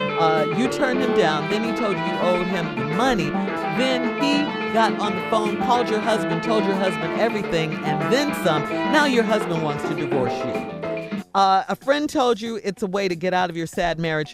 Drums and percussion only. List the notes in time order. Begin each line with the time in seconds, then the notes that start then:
0.08 cowbell, long guiro, claves, maracas
0.23 high conga, maracas
0.37 cowbell, high conga, short guiro, maracas
0.51 cowbell, high conga, low conga, short guiro, claves, maracas
0.65 cowbell, high bongo, high conga, low conga, long guiro, maracas
0.79 low bongo, high conga, maracas
0.93 cowbell, low bongo, high conga, short guiro, claves, maracas
1.07 low bongo, high conga, short guiro, maracas
1.22 cowbell, high conga, long guiro, maracas
1.36 cowbell, maracas
1.50 cowbell, high conga, short guiro, claves, maracas
1.64 high conga, short guiro, maracas
1.78 cowbell, long guiro, maracas
1.92 high conga, claves, maracas
2.06 cowbell, high conga, short guiro, maracas
2.20 high conga, short guiro, maracas
2.34 cowbell, high conga, long guiro, claves, maracas
2.48 high conga, maracas
2.62 cowbell, high conga, short guiro, maracas
2.77 cowbell, high conga, low conga, short guiro, claves, maracas
2.91 cowbell, high conga, long guiro, maracas
3.05 high conga, maracas
3.19 cowbell, high conga, short guiro, claves, maracas
3.33 high conga, short guiro, maracas
3.47 cowbell, high conga, long guiro, maracas
3.61 cowbell, high conga, maracas
3.75 cowbell, high conga, short guiro, claves, maracas
3.89 high conga, short guiro, maracas
4.04 cowbell, high conga, long guiro, maracas
4.18 high conga, claves, maracas
4.32 cowbell, high conga, short guiro, maracas
4.46 high conga, short guiro, maracas
4.60 cowbell, high conga, long guiro, claves, maracas
4.74 high conga, maracas
4.88 cowbell, high conga, short guiro, maracas
5.03 cowbell, high conga, low conga, short guiro, claves, maracas
5.17 cowbell, high conga, long guiro, maracas
5.31 high conga, maracas
5.45 cowbell, high conga, short guiro, claves, maracas
5.59 high conga, short guiro, maracas
5.74 cowbell, long guiro, maracas
5.88 cowbell, high conga, maracas
6.02 cowbell, high conga, short guiro, claves, maracas
6.16 high conga, short guiro, maracas
6.30 cowbell, long guiro, maracas
6.44 high conga, claves, maracas
6.59 cowbell, high conga, short guiro, maracas
6.73 short guiro, maracas
6.87 cowbell, high conga, long guiro, claves, maracas
7.01 high conga, maracas
7.15 cowbell, high conga, short guiro, maracas
7.29 cowbell, high conga, low conga, short guiro, claves, maracas
7.43 cowbell, high conga, long guiro, maracas
7.58 high conga, maracas
7.71 cowbell, high conga, short guiro, claves, maracas
7.86 high conga, short guiro, maracas
8.00 cowbell, high conga, long guiro, maracas
8.14 cowbell, maracas
8.28 cowbell, high conga, short guiro, claves, maracas
8.42 high conga, short guiro, maracas
8.57 cowbell, high conga, maracas
8.71 high conga, claves, maracas
8.84 cowbell, high conga, short guiro, maracas
8.98 short guiro, maracas
9.12 cowbell, high conga, long guiro, claves, maracas
9.27 high conga, maracas
9.41 cowbell, high bongo, short guiro, maracas
9.55 cowbell, high bongo, short guiro, claves, maracas
9.69 cowbell, long guiro, maracas
9.83 low bongo, low conga, maracas
9.98 cowbell, short guiro, claves, maracas
10.11 low bongo, low conga, short guiro, maracas
10.26 cowbell, high conga, long guiro, maracas
10.41 cowbell, high conga, maracas
10.54 cowbell, high conga, short guiro, claves, maracas
10.68 high conga, short guiro, maracas
10.82 cowbell, high conga, long guiro, maracas
10.97 high conga, claves, maracas
11.11 cowbell, high conga, short guiro, maracas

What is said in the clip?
Uh, you turned him down. Then he told you you owed him the money. Then he got on the phone, called your husband, told your husband everything, and then some. Now your husband wants to divorce you. Uh, a friend told you it's a way to get out of your sad marriage